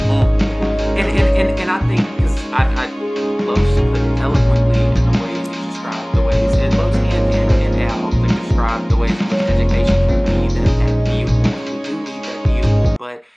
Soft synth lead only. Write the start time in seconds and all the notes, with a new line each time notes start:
Already playing: D#5
0.41 D#5
1.20 C#5
3.00 G#4
4.34 C#5
6.15 C#5
6.73 C#5
7.50 C5
9.31 C#5
10.67 D#5
12.47 D#5